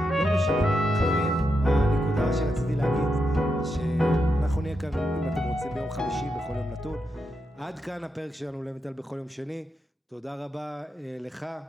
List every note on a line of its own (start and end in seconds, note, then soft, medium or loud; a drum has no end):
0.00 0.20 E2 medium
0.00 0.12 F#4 medium
0.11 0.23 C#5 medium
0.21 0.45 F#2 medium
0.25 0.65 D#5 medium
0.48 0.97 D#3 medium
0.48 0.97 G#3 medium
0.48 0.98 C#4 medium
0.48 0.98 F#4 medium
0.48 0.98 B4 medium
0.48 muted upright bass stroke soft
0.60 0.98 G#2 medium
0.60 1.41 E5 loud
0.99 1.37 E2 medium
0.99 1.24 D#3 medium
0.99 1.24 G#3 medium
0.99 1.24 C#4 medium
0.99 1.24 F#4 medium
0.99 1.24 B4 medium
1.39 1.77 C#2 medium
1.65 2.15 D#3 medium
1.65 2.15 G#3 medium
1.65 2.15 C#4 medium
1.65 2.15 F#4 medium
1.65 2.16 B4 medium
1.78 2.02 G#1 medium
2.03 muted upright bass stroke soft
2.16 2.55 A#1 medium
2.16 2.40 F#3 medium
2.16 2.41 B3 medium
2.16 2.41 E4 medium
2.16 2.41 A#4 medium
2.16 2.41 D#5 medium
2.56 2.95 B1 medium
2.81 3.32 D#3 medium
2.81 3.32 G#3 medium
2.81 3.33 C#4 medium
2.81 3.33 F#4 medium
2.81 3.33 B4 medium
2.96 3.34 C#2 medium
3.35 3.73 D#2 medium
3.35 3.59 D#3 medium
3.35 3.59 G#3 medium
3.35 3.59 C#4 medium
3.35 3.59 F#4 medium
3.35 3.59 B4 medium
3.74 4.13 E2 medium
3.99 4.13 D#3 medium
3.99 4.13 G#3 medium
3.99 4.13 C#4 medium
3.99 4.14 F#4 medium
3.99 4.14 B4 medium
4.14 4.52 C#2 medium
4.53 4.91 F#2 medium
4.92 5.30 E2 medium
4.92 5.16 G#3 medium
4.92 5.16 C#4 medium
4.92 5.16 F#4 medium
4.92 5.17 A#4 medium
4.97 5.20 D#5 medium
5.22 5.33 E5 medium
5.32 5.56 C#2 medium
5.36 5.59 F#5 medium
5.58 5.73 B4 medium
5.58 muted upright bass stroke soft
5.71 6.09 A#1 medium
5.76 5.99 D#5 medium
5.97 6.09 E3 medium
5.97 6.09 A#3 medium
5.97 6.09 D#4 medium
5.97 6.09 F#4 medium
5.97 6.11 G#5 loud
6.11 6.35 B1 medium
6.11 6.37 F#5 medium
6.37 6.51 E5 medium
6.37 muted upright bass stroke soft
6.50 6.88 G#1 medium
6.54 6.77 D#5 medium
6.78 6.90 G#4 medium
6.89 7.27 A#1 medium
6.89 7.16 B4 medium
7.14 7.26 F#3 medium
7.14 7.26 B3 medium
7.14 7.27 E4 medium
7.14 7.27 G#4 medium
7.14 7.29 D#5 medium
7.28 7.66 B1 medium
7.33 7.56 E5 medium
7.54 7.66 G#3 medium
7.54 7.66 C#4 medium
7.54 7.67 F#4 medium
7.54 7.67 A#4 medium
7.58 7.65 G#5 medium
7.67 8.05 C#2 medium
8.06 8.45 E2 medium
8.06 8.30 F#3 medium
8.06 8.30 B3 medium
8.06 8.30 E4 medium
8.06 8.31 G#4 medium
8.47 8.84 D#2 medium
8.71 8.85 F#3 medium
8.71 8.85 B3 medium
8.71 8.85 E4 medium
8.71 8.85 A#4 medium